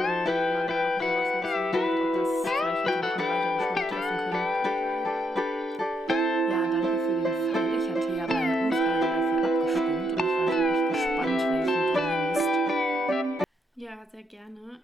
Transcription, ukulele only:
0.00 0.26 D#4 soft
0.00 0.25 F#4 medium
0.26 0.67 E4 medium
0.26 0.67 G4 medium
0.26 0.67 B4 medium
0.68 0.99 E4 soft
0.68 0.98 B4 soft
0.99 1.41 E4 medium
0.99 1.42 F#4 medium
0.99 1.40 G4 medium
0.99 1.41 B4 medium
1.42 1.72 E4 soft
1.42 1.72 B4 soft
1.73 2.14 E4 medium
1.73 2.14 F#4 medium
1.73 2.13 G4 medium
1.73 2.12 B4 medium
2.13 2.43 E4 soft
2.13 2.45 F#4 soft
2.13 2.43 B4 soft
2.44 2.86 E4 medium
2.44 2.86 G4 medium
2.44 2.86 B4 medium
2.87 3.18 E4 soft
2.87 3.18 F#4 medium
2.87 3.17 B4 medium
3.18 3.60 D4 medium
3.18 3.59 G4 medium
3.18 3.58 A4 medium
3.18 3.59 B4 medium
3.59 3.91 D4 soft
3.59 3.90 G4 medium
3.59 3.90 A4 medium
3.91 4.33 D4 medium
3.91 4.32 G4 medium
3.91 4.30 A4 medium
3.91 4.32 B4 medium
4.32 4.63 D4 soft
4.32 4.64 G4 soft
4.32 4.63 A4 soft
4.64 5.05 D4 medium
4.64 5.05 G4 medium
4.64 5.04 A4 medium
4.64 5.06 B4 medium
5.05 5.35 D4 soft
5.05 5.35 G4 soft
5.05 5.36 A4 medium
5.36 5.78 D4 medium
5.36 5.78 G4 medium
5.36 5.78 A4 medium
5.36 5.78 B4 medium
5.79 6.09 D4 soft
5.79 6.10 G4 medium
5.79 6.08 A4 medium
6.09 6.51 C4 medium
6.09 6.51 E4 medium
6.09 6.50 A4 medium
6.09 6.49 C5 medium
6.50 6.82 C4 soft
6.50 6.83 E4 soft
6.50 6.82 C5 medium
6.82 7.24 C4 medium
6.82 7.24 E4 medium
6.82 7.24 A4 medium
6.82 7.24 C5 medium
7.25 7.54 C4 soft
7.25 7.54 E4 medium
7.25 7.54 C5 soft
7.54 7.97 C4 medium
7.54 7.96 E4 medium
7.54 7.95 A4 medium
7.54 7.94 C5 medium
7.95 8.27 C4 soft
7.95 8.28 E4 medium
7.95 8.27 C5 medium
8.28 8.70 C4 medium
8.28 8.70 E4 medium
8.28 8.70 A4 medium
8.28 8.71 C5 medium
8.71 9.01 C4 soft
8.71 9.01 E4 medium
9.01 9.43 C4 medium
9.01 9.44 E4 medium
9.01 9.43 G4 medium
9.01 9.42 B4 medium
9.43 9.74 C4 soft
9.43 9.75 E4 medium
9.43 9.74 B4 medium
9.74 10.17 C4 medium
9.74 10.15 E4 medium
9.74 10.16 G4 medium
9.74 10.17 B4 medium
10.17 10.46 C4 soft
10.17 10.47 E4 medium
10.46 10.89 C4 medium
10.46 10.89 E4 medium
10.46 10.89 G4 medium
10.46 10.88 B4 medium
10.90 11.21 C4 soft
10.90 11.21 E4 soft
10.90 11.21 B4 soft
11.22 11.63 C4 medium
11.22 11.63 E4 medium
11.22 11.63 G4 medium
11.22 11.64 B4 medium
11.64 11.94 C4 soft
11.64 11.94 E4 soft
11.94 12.36 D4 medium
11.94 12.35 G4 medium
11.94 12.36 B4 medium
11.94 12.35 D5 medium
12.36 12.66 D4 soft
12.36 12.67 G4 soft
12.36 12.67 D5 medium
12.66 13.08 D4 medium
12.66 13.08 G4 medium
12.66 13.08 B4 medium
12.66 13.07 D5 medium
13.08 13.39 D4 soft
13.08 13.40 G4 soft
13.08 13.39 D5 soft
13.39 13.44 D4 medium
13.39 13.44 F#4 medium
13.39 13.44 A4 medium
13.39 13.44 D5 medium

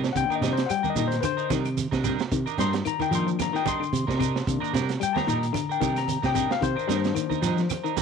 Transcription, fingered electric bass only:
0.15 0.28 C3 medium
0.29 muted fingered electric bass stroke soft
0.41 0.65 C3 medium
0.95 1.19 A#2 medium
1.50 1.86 C3 medium
1.92 2.15 C3 medium
2.32 2.44 C3 loud
2.58 2.81 G2 medium
2.99 muted fingered electric bass stroke soft
3.11 3.34 F3 medium
3.93 4.05 C3 medium
4.08 4.41 C3 medium
4.47 4.59 C3 loud
4.62 muted fingered electric bass stroke soft
4.73 4.96 C3 medium
5.27 5.50 A#2 medium
5.81 6.17 C3 medium
6.23 6.46 C3 medium
6.62 6.75 C3 loud
6.89 7.12 G2 medium
7.30 muted fingered electric bass stroke soft
7.42 7.65 F3 medium

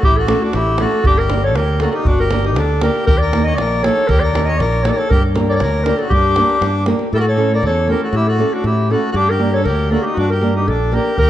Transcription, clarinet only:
0.04 0.18 G4 loud
0.16 0.44 A4 medium
0.42 0.56 F#4 medium
0.55 0.82 G4 medium
0.80 1.06 A4 medium
1.06 1.19 G4 loud
1.18 1.43 A#4 medium
1.43 1.58 C#5 medium
1.56 1.82 A#4 medium
1.81 1.90 A4 medium
1.90 2.07 G4 medium
1.90 1.95 A4 medium
2.06 2.21 F#4 loud
2.20 2.46 A#4 medium
2.45 2.59 G4 medium
2.57 2.82 A4 medium
2.82 3.06 A#4 medium
3.07 3.19 A#4 loud
3.18 3.45 D5 medium
3.44 3.55 D#5 loud
3.56 3.85 D5 medium
3.83 4.09 C#5 loud
4.07 4.21 A#4 loud
4.20 4.47 D5 medium
4.45 4.59 D#5 medium
4.57 4.85 D5 medium
4.83 4.90 C#5 medium
4.88 4.98 D5 medium
4.96 5.09 C#5 medium
5.09 5.22 A#4 loud
5.49 5.55 C#5 medium
5.49 5.52 D5 medium
5.54 5.60 D5 loud
5.59 5.85 C#5 medium
5.84 5.99 A#4 medium
5.97 6.09 A4 medium
6.09 6.82 G4 loud
7.14 7.17 A4 medium
7.14 7.22 A#4 medium
7.21 7.30 A4 medium
7.28 7.52 C#5 medium
7.55 7.64 D5 medium
7.66 7.88 C#5 medium
7.90 8.05 A#4 medium
8.03 8.17 A4 medium
8.15 8.29 G4 loud
8.27 8.55 A4 medium
8.53 8.65 F#4 medium
8.65 8.93 G4 medium
8.91 9.12 A4 medium
9.12 9.17 A4 medium
9.16 9.31 G4 loud
9.30 9.53 A#4 medium
9.53 9.64 C#5 medium
9.65 9.92 A#4 medium
9.90 10.04 A4 medium
10.02 10.16 G4 medium
10.14 10.28 F#4 loud
10.30 10.53 A#4 medium
10.56 10.69 G4 medium
10.68 10.94 A4 medium
10.92 11.18 A#4 medium
11.18 11.29 A#4 loud

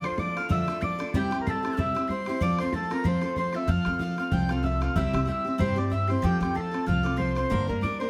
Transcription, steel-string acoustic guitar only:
0.02 0.18 D4 soft
0.02 0.18 F4 soft
0.02 0.17 A4 medium
0.17 0.36 F3 medium
0.17 0.37 D4 soft
0.17 0.37 F4 medium
0.17 0.36 A4 soft
0.37 0.49 D4 soft
0.37 0.49 F4 soft
0.37 0.50 A4 medium
0.49 0.67 D3 medium
0.49 0.68 F3 medium
0.49 0.68 D4 medium
0.49 0.68 F4 medium
0.49 0.66 A4 medium
0.67 0.81 D4 soft
0.67 0.82 F4 medium
0.67 0.82 A4 medium
0.81 0.99 F3 medium
0.81 1.00 D4 soft
0.81 0.99 F4 medium
0.81 0.97 A4 medium
0.99 1.14 D4 medium
0.99 1.14 F4 soft
0.99 1.13 A4 medium
1.14 1.32 C3 medium
1.14 1.32 G3 medium
1.14 1.32 C4 medium
1.14 1.32 E4 medium
1.14 1.30 G4 loud
1.31 1.46 C4 soft
1.31 1.46 E4 medium
1.31 1.45 G4 medium
1.46 1.64 G3 medium
1.46 1.64 C4 medium
1.46 1.64 E4 medium
1.46 1.62 G4 medium
1.63 1.77 C4 soft
1.63 1.78 E4 soft
1.63 1.77 G4 soft
1.77 1.95 C3 medium
1.77 1.95 G3 medium
1.77 1.95 C4 medium
1.77 1.95 E4 medium
1.77 1.93 G4 medium
1.95 2.09 C4 soft
1.95 2.10 E4 soft
1.95 2.09 G4 medium
2.09 2.27 G3 soft
2.09 2.28 C4 medium
2.09 2.28 E4 soft
2.09 2.26 G4 soft
2.27 2.40 C4 soft
2.27 2.42 E4 medium
2.27 2.41 G4 medium
2.41 2.59 F3 medium
2.41 2.59 C4 medium
2.41 2.59 F4 loud
2.41 2.57 A4 loud
2.58 2.73 C4 soft
2.58 2.74 F4 soft
2.58 2.73 A4 medium
2.73 2.91 F3 soft
2.73 2.91 C4 medium
2.73 2.90 F4 soft
2.73 2.89 A4 medium
2.90 3.04 C4 soft
2.90 3.04 F4 medium
2.90 3.05 A4 medium
3.04 3.22 F3 medium
3.04 3.23 C4 medium
3.04 3.22 F4 medium
3.04 3.20 A4 medium
3.21 3.36 C4 soft
3.21 3.37 F4 medium
3.21 3.36 A4 medium
3.36 3.54 F3 medium
3.36 3.55 C4 soft
3.36 3.53 F4 medium
3.36 3.52 A4 medium
3.53 3.67 C4 soft
3.53 3.68 F4 medium
3.53 3.68 A4 medium
3.68 3.86 F3 medium
3.68 3.86 C4 medium
3.68 3.86 F4 medium
3.68 3.84 A4 medium
3.85 3.99 C4 soft
3.85 4.00 F4 soft
3.85 4.00 A4 medium
3.99 4.17 F3 medium
3.99 4.18 C4 medium
3.99 4.16 F4 medium
3.99 4.15 A4 medium
4.16 4.31 C4 soft
4.16 4.32 F4 soft
4.16 4.31 A4 soft
4.31 4.49 F3 medium
4.31 4.50 C4 medium
4.31 4.49 F4 medium
4.31 4.48 A4 medium
4.49 4.62 C4 medium
4.49 4.63 F4 soft
4.49 4.63 A4 medium
4.63 4.81 F3 soft
4.63 4.81 C4 medium
4.63 4.81 F4 medium
4.63 4.79 A4 medium
4.81 4.96 C4 soft
4.81 4.96 F4 medium
4.81 4.95 A4 medium
4.96 5.13 C3 medium
4.96 5.14 G3 medium
4.96 5.14 C4 medium
4.96 5.14 E4 medium
4.96 5.12 G4 medium
5.13 5.26 C4 soft
5.13 5.26 E4 soft
5.13 5.27 G4 medium
5.25 5.44 G3 medium
5.25 5.45 C4 soft
5.25 5.45 E4 medium
5.25 5.43 G4 medium
5.44 5.58 C4 soft
5.44 5.59 E4 soft
5.44 5.59 G4 soft
5.58 5.76 C3 medium
5.58 5.77 G3 medium
5.58 5.77 C4 medium
5.58 5.76 E4 medium
5.58 5.75 G4 medium
5.76 5.90 C4 soft
5.76 5.91 E4 soft
5.76 5.91 G4 medium
5.90 6.08 G3 soft
5.90 6.09 C4 medium
5.90 6.08 E4 medium
5.90 6.06 G4 medium
6.08 6.22 C4 soft
6.08 6.23 E4 medium
6.08 6.23 G4 medium
6.22 6.40 F3 medium
6.22 6.41 C4 medium
6.22 6.41 F4 medium
6.22 6.39 A4 loud
6.40 6.54 C4 soft
6.40 6.55 F4 soft
6.40 6.55 A4 medium
6.54 6.72 F3 soft
6.54 6.73 C4 medium
6.54 6.72 F4 medium
6.54 6.70 A4 soft
6.71 6.86 C4 soft
6.71 6.87 F4 medium
6.71 6.86 A4 soft
6.86 7.04 F3 medium
6.86 7.05 C4 medium
6.86 7.03 F4 medium
6.86 7.02 A4 medium
7.03 7.16 C4 soft
7.03 7.18 F4 medium
7.03 7.18 A4 medium
7.16 7.35 F3 medium
7.16 7.36 C4 medium
7.16 7.36 F4 soft
7.16 7.34 A4 medium
7.35 7.51 C4 soft
7.35 7.51 F4 medium
7.35 7.50 A4 medium
7.50 7.68 G2 medium
7.50 7.68 D3 medium
7.50 7.68 G3 medium
7.50 7.68 A#3 loud
7.50 7.68 D4 medium
7.50 7.66 A#4 loud
7.67 7.80 G3 soft
7.67 7.81 A#3 soft
7.67 7.82 D4 soft
7.67 7.82 A#4 medium
7.81 8.00 G3 soft
7.81 8.00 A#3 medium
7.81 8.00 D4 medium
7.81 7.99 A#4 medium
8.00 8.09 G3 soft
8.00 8.09 A#3 soft
8.00 8.09 D4 soft
8.00 8.09 A#4 medium

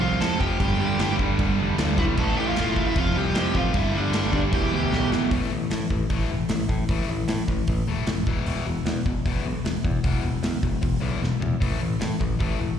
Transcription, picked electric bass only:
0.01 0.19 C2 medium
0.21 0.39 F2 medium
0.40 0.59 F1 medium
0.60 0.78 G1 medium
0.80 0.98 G1 medium
0.99 1.18 G1 medium
1.19 1.38 G2 medium
1.39 1.57 G1 medium
1.59 1.77 F1 medium
1.79 1.97 D2 medium
1.98 2.16 B1 loud
2.17 2.54 A1 loud
2.58 2.94 E1 medium
2.96 3.14 F1 medium
3.16 3.34 C2 medium
3.36 3.54 F2 loud
3.55 3.73 A1 medium
3.74 3.93 G1 medium
3.94 4.12 G1 medium
4.14 4.32 G1 loud
4.33 4.52 G2 medium
4.52 4.71 E1 medium
4.72 4.91 D2 medium
4.92 5.11 B1 medium
5.12 5.30 G#1 medium
5.31 5.46 A1 medium
5.51 5.65 A1 medium
5.71 5.85 A2 medium
5.90 6.05 A1 medium
6.10 6.24 A1 medium
6.30 6.44 E1 medium
6.49 6.63 A1 medium
6.69 6.83 A2 medium
6.89 7.03 A1 medium
7.08 7.22 A1 medium
7.28 7.42 A2 medium
7.48 7.62 A1 medium
7.68 7.82 A1 medium
7.87 8.01 E1 medium
8.07 8.21 F1 medium
8.27 8.41 E1 medium
8.46 8.60 E1 medium
8.65 8.80 E1 medium
8.86 9.00 E2 medium
9.05 9.19 E1 medium
9.25 9.39 E1 medium
9.45 9.59 B1 medium
9.65 9.79 E1 medium
9.84 9.98 E2 medium
10.04 10.18 E1 medium
10.23 10.37 E1 medium
10.43 10.57 E2 medium
10.63 10.77 E1 medium
10.83 10.97 E1 medium
11.02 11.16 B1 medium
11.22 11.36 E1 medium
11.41 11.56 E2 medium
11.62 11.76 A1 medium
11.81 11.95 A1 medium
12.01 12.15 A2 medium
12.20 12.34 A1 medium
12.41 12.54 A1 medium
12.59 12.73 E1 medium

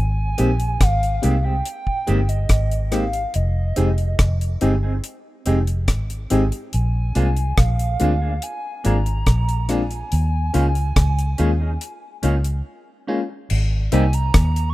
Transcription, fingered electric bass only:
0.00 0.34 G#1 loud
0.39 0.76 A#1 medium
0.81 1.18 G#1 medium
1.24 1.61 C2 medium
2.08 2.45 G1 medium
2.50 3.24 G#1 loud
3.36 3.72 F1 medium
3.78 4.15 F1 medium
4.20 4.57 F1 medium
4.62 4.99 G1 medium
5.47 5.88 F1 medium
5.88 6.26 G#1 medium
6.31 6.50 G#1 medium
6.74 7.11 A#1 medium
7.16 7.53 C2 medium
7.58 7.95 A#1 medium
8.01 8.38 D2 medium
8.86 9.22 G#1 medium
9.27 10.02 A#1 medium
10.13 10.49 D#2 medium
10.55 10.92 C#2 medium
10.97 11.34 C#2 medium
11.39 11.76 D#2 medium
12.24 12.61 C#2 medium
13.51 13.88 G#1 loud
13.93 14.30 C2 medium
14.35 14.72 D#2 loud

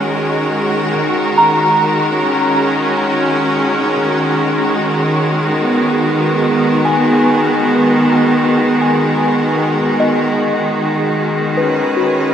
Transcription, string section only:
0.00 0.94 D#3 medium
0.00 0.96 G#3 medium
0.00 0.97 C#4 medium
0.00 12.34 F#4 medium
0.00 10.36 A#4 medium
0.95 12.34 D#3 medium
1.09 12.34 G#3 medium
2.12 5.83 C#4 medium
5.58 10.36 B3 medium
11.59 12.34 C#4 medium
11.59 12.34 B4 medium

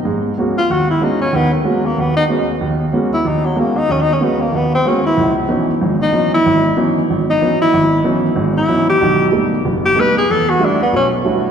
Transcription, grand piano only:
0.05 0.33 G#2 medium
0.05 0.33 G#3 medium
0.38 0.58 G#3 medium
0.38 0.59 A#3 medium
0.38 0.59 B3 soft
0.38 0.59 C#4 soft
0.38 0.59 F#4 medium
0.70 0.97 D#2 medium
1.01 1.22 G#3 medium
1.01 1.22 A#3 soft
1.01 1.22 B3 soft
1.01 1.22 C#4 medium
1.01 1.22 F#4 medium
1.33 1.60 D#2 medium
1.33 1.60 D#3 medium
1.64 1.86 G#3 medium
1.64 1.86 A#3 medium
1.64 1.86 B3 soft
1.64 1.86 C#4 medium
1.64 1.86 F#4 medium
1.98 2.25 D#2 medium
2.29 2.50 G#3 medium
2.29 2.50 A#3 soft
2.29 2.50 B3 medium
2.29 2.50 C#4 medium
2.29 2.50 F#4 medium
2.61 2.88 D#2 medium
2.93 3.14 G#3 medium
2.93 3.14 A#3 medium
2.93 3.14 B3 medium
2.93 3.14 C#4 medium
2.93 3.14 F#4 medium
3.25 3.52 D#2 medium
3.56 3.78 G#3 medium
3.56 3.77 A#3 medium
3.56 3.77 B3 soft
3.56 3.78 C#4 medium
3.56 3.78 F#4 medium
3.89 4.16 D#2 medium
4.20 4.42 G#3 medium
4.20 4.42 A#3 soft
4.20 4.42 B3 medium
4.20 4.42 C#4 soft
4.20 4.42 F#4 medium
4.52 4.80 D#2 medium
4.85 5.06 G#3 medium
4.85 5.06 A#3 medium
4.85 5.06 B3 soft
4.85 5.06 C#4 soft
4.85 5.06 F#4 medium
5.17 5.45 C#2 medium
5.49 5.70 E3 medium
5.49 5.70 F#3 medium
5.49 5.70 B3 medium
5.49 5.70 C#4 medium
5.49 5.70 D#4 medium
5.81 6.09 G#1 medium
5.81 6.09 G#2 medium
6.13 6.34 E3 medium
6.13 6.34 F#3 soft
6.13 6.34 B3 soft
6.13 6.34 C#4 soft
6.13 6.34 D#4 medium
6.46 6.73 G#1 medium
6.77 6.98 E3 medium
6.77 6.98 F#3 medium
6.77 6.98 B3 medium
6.77 6.98 C#4 medium
6.77 6.98 D#4 medium
7.10 7.37 G#1 medium
7.41 7.62 E3 medium
7.41 7.62 F#3 medium
7.41 7.62 B3 soft
7.41 7.62 C#4 soft
7.41 7.62 D#4 medium
7.73 8.01 G#1 medium
8.04 8.26 E3 medium
8.04 8.26 F#3 medium
8.04 8.26 B3 medium
8.04 8.26 C#4 medium
8.04 8.26 D#4 medium
8.36 8.64 G#1 medium
8.36 8.64 G#2 medium
8.69 8.90 E3 medium
8.69 8.90 F#3 medium
8.69 8.90 B3 medium
8.69 8.90 C#4 medium
8.69 8.90 D#4 medium
9.01 9.29 B1 medium
9.01 9.29 D#3 medium
9.32 9.53 G3 medium
9.32 9.54 A3 medium
9.32 9.54 B3 medium
9.32 9.54 D#4 medium
9.65 9.93 F#1 medium
9.96 10.18 G3 medium
9.96 10.17 A3 medium
9.96 10.18 B3 medium
9.96 10.18 D#4 medium
10.30 10.57 E2 medium
10.59 10.81 G3 medium
10.59 10.82 A3 medium
10.59 10.82 D4 medium
10.59 10.82 E4 medium
10.59 10.82 F#4 medium
10.92 11.20 B1 medium
10.92 11.21 B2 medium
11.25 11.46 G3 medium
11.25 11.46 A3 soft
11.25 11.46 D4 medium
11.25 11.46 E4 soft
11.25 11.46 F#4 medium

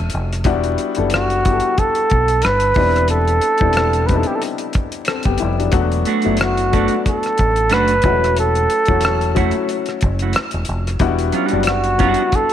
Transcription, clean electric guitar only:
6.07 6.37 A3 medium
6.07 6.37 D4 medium
6.07 6.38 F#4 medium
6.41 muted clean electric guitar stroke soft
6.73 6.95 A3 medium
6.73 6.95 D4 medium
6.73 6.95 F#4 medium
7.71 7.93 A3 medium
7.71 7.93 D4 medium
7.71 7.93 F#4 medium
9.36 9.54 A3 medium
9.36 9.54 E4 medium
9.36 9.55 F#4 medium
10.22 10.36 A3 soft
10.22 10.36 E4 soft
10.22 10.35 F#4 soft
11.33 11.46 F#3 medium
11.33 11.47 C#4 medium
11.33 11.47 F4 medium
11.46 11.64 G3 medium
11.46 11.64 D4 medium
11.46 11.64 F#4 medium
11.67 muted clean electric guitar stroke soft
11.99 12.21 G3 medium
11.99 12.22 D4 medium
11.99 12.22 F#4 medium

